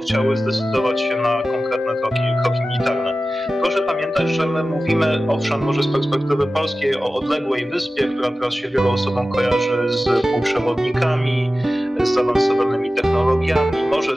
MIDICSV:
0, 0, Header, 1, 3, 480
1, 0, Start_track
1, 0, Key_signature, 1, "major"
1, 0, Tempo, 671892
1, 73, Time_signature, 3, 2, 24, 8
1, 1513, Tempo, 692042
1, 3433, Tempo, 731707
1, 3913, Tempo, 798935
1, 5353, Tempo, 756620
1, 6313, Tempo, 701754
1, 9436, End_track
2, 0, Start_track
2, 0, Title_t, "Clarinet"
2, 0, Program_c, 0, 71
2, 66, Note_on_c, 0, 72, 68
2, 427, Note_on_c, 0, 76, 62
2, 438, Note_off_c, 0, 72, 0
2, 547, Note_on_c, 0, 74, 71
2, 558, Note_off_c, 0, 76, 0
2, 1034, Note_on_c, 0, 72, 78
2, 1045, Note_off_c, 0, 74, 0
2, 1502, Note_off_c, 0, 72, 0
2, 1506, Note_on_c, 0, 76, 69
2, 1878, Note_on_c, 0, 78, 58
2, 1889, Note_off_c, 0, 76, 0
2, 1984, Note_on_c, 0, 76, 70
2, 1995, Note_off_c, 0, 78, 0
2, 2466, Note_on_c, 0, 74, 77
2, 2477, Note_off_c, 0, 76, 0
2, 2950, Note_on_c, 0, 71, 62
2, 2960, Note_off_c, 0, 74, 0
2, 3315, Note_on_c, 0, 72, 59
2, 3326, Note_off_c, 0, 71, 0
2, 3425, Note_on_c, 0, 71, 61
2, 3435, Note_off_c, 0, 72, 0
2, 3790, Note_on_c, 0, 69, 49
2, 3800, Note_off_c, 0, 71, 0
2, 3906, Note_on_c, 0, 66, 54
2, 3915, Note_off_c, 0, 69, 0
2, 4167, Note_off_c, 0, 66, 0
2, 4269, Note_on_c, 0, 69, 49
2, 4379, Note_on_c, 0, 72, 57
2, 4388, Note_off_c, 0, 69, 0
2, 4701, Note_off_c, 0, 72, 0
2, 4868, Note_on_c, 0, 71, 41
2, 5573, Note_off_c, 0, 71, 0
2, 9436, End_track
3, 0, Start_track
3, 0, Title_t, "Nylon-string guitar"
3, 0, Program_c, 1, 24
3, 69, Note_on_c, 1, 45, 52
3, 534, Note_off_c, 1, 45, 0
3, 549, Note_on_c, 1, 60, 38
3, 553, Note_on_c, 1, 67, 42
3, 1005, Note_off_c, 1, 60, 0
3, 1007, Note_off_c, 1, 67, 0
3, 1032, Note_on_c, 1, 60, 39
3, 1034, Note_on_c, 1, 67, 44
3, 1484, Note_off_c, 1, 60, 0
3, 1484, Note_off_c, 1, 67, 0
3, 1509, Note_on_c, 1, 47, 51
3, 1975, Note_off_c, 1, 47, 0
3, 1985, Note_on_c, 1, 59, 40
3, 1989, Note_on_c, 1, 67, 45
3, 2437, Note_off_c, 1, 59, 0
3, 2438, Note_off_c, 1, 67, 0
3, 2464, Note_on_c, 1, 59, 41
3, 2468, Note_on_c, 1, 67, 41
3, 2923, Note_off_c, 1, 59, 0
3, 2925, Note_off_c, 1, 67, 0
3, 2945, Note_on_c, 1, 52, 42
3, 2948, Note_on_c, 1, 59, 38
3, 2950, Note_on_c, 1, 67, 36
3, 3403, Note_off_c, 1, 59, 0
3, 3405, Note_off_c, 1, 67, 0
3, 3416, Note_off_c, 1, 52, 0
3, 3427, Note_on_c, 1, 45, 44
3, 3430, Note_on_c, 1, 60, 34
3, 3434, Note_on_c, 1, 67, 32
3, 3885, Note_off_c, 1, 60, 0
3, 3886, Note_off_c, 1, 67, 0
3, 3897, Note_off_c, 1, 45, 0
3, 3909, Note_on_c, 1, 50, 41
3, 3909, Note_on_c, 1, 60, 33
3, 3912, Note_on_c, 1, 64, 30
3, 4362, Note_off_c, 1, 60, 0
3, 4364, Note_off_c, 1, 64, 0
3, 4372, Note_off_c, 1, 50, 0
3, 4381, Note_on_c, 1, 43, 37
3, 4858, Note_off_c, 1, 43, 0
3, 4872, Note_on_c, 1, 59, 30
3, 4872, Note_on_c, 1, 62, 32
3, 5327, Note_off_c, 1, 59, 0
3, 5328, Note_off_c, 1, 62, 0
3, 5349, Note_on_c, 1, 59, 28
3, 5353, Note_on_c, 1, 62, 28
3, 5819, Note_off_c, 1, 59, 0
3, 5821, Note_off_c, 1, 62, 0
3, 5838, Note_on_c, 1, 71, 69
3, 5841, Note_on_c, 1, 43, 48
3, 6181, Note_off_c, 1, 71, 0
3, 6195, Note_on_c, 1, 72, 72
3, 6297, Note_off_c, 1, 43, 0
3, 6302, Note_off_c, 1, 72, 0
3, 6305, Note_on_c, 1, 71, 77
3, 6308, Note_on_c, 1, 59, 42
3, 6310, Note_on_c, 1, 62, 43
3, 6662, Note_off_c, 1, 71, 0
3, 6679, Note_on_c, 1, 67, 72
3, 6774, Note_off_c, 1, 59, 0
3, 6775, Note_off_c, 1, 62, 0
3, 6797, Note_off_c, 1, 67, 0
3, 6797, Note_on_c, 1, 59, 37
3, 6799, Note_on_c, 1, 62, 43
3, 6800, Note_on_c, 1, 69, 73
3, 6921, Note_off_c, 1, 69, 0
3, 6924, Note_on_c, 1, 67, 69
3, 7039, Note_off_c, 1, 67, 0
3, 7041, Note_on_c, 1, 64, 55
3, 7164, Note_off_c, 1, 64, 0
3, 7167, Note_on_c, 1, 66, 63
3, 7256, Note_off_c, 1, 59, 0
3, 7256, Note_off_c, 1, 62, 0
3, 7279, Note_off_c, 1, 66, 0
3, 7280, Note_on_c, 1, 47, 52
3, 7281, Note_on_c, 1, 67, 66
3, 7748, Note_off_c, 1, 47, 0
3, 7757, Note_on_c, 1, 59, 46
3, 7760, Note_on_c, 1, 62, 47
3, 7977, Note_off_c, 1, 67, 0
3, 8001, Note_on_c, 1, 66, 66
3, 8218, Note_off_c, 1, 59, 0
3, 8220, Note_off_c, 1, 62, 0
3, 8236, Note_off_c, 1, 66, 0
3, 8245, Note_on_c, 1, 59, 42
3, 8245, Note_on_c, 1, 67, 73
3, 8248, Note_on_c, 1, 62, 46
3, 8693, Note_off_c, 1, 59, 0
3, 8694, Note_off_c, 1, 62, 0
3, 8701, Note_off_c, 1, 67, 0
3, 8713, Note_on_c, 1, 67, 77
3, 8714, Note_on_c, 1, 40, 55
3, 9057, Note_off_c, 1, 67, 0
3, 9068, Note_on_c, 1, 69, 80
3, 9178, Note_off_c, 1, 40, 0
3, 9183, Note_off_c, 1, 69, 0
3, 9183, Note_on_c, 1, 59, 43
3, 9185, Note_on_c, 1, 64, 49
3, 9186, Note_on_c, 1, 67, 78
3, 9436, Note_off_c, 1, 59, 0
3, 9436, Note_off_c, 1, 64, 0
3, 9436, Note_off_c, 1, 67, 0
3, 9436, End_track
0, 0, End_of_file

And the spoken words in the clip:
chciały zdecydować się na konkretne kroki, kroki militarne. Proszę pamiętać, że my mówimy, owszem, może z perspektywy polskiej o odległej wyspie, która teraz się wielu osobom kojarzy z półprzewodnikami, z zaawansowanymi technologiami, może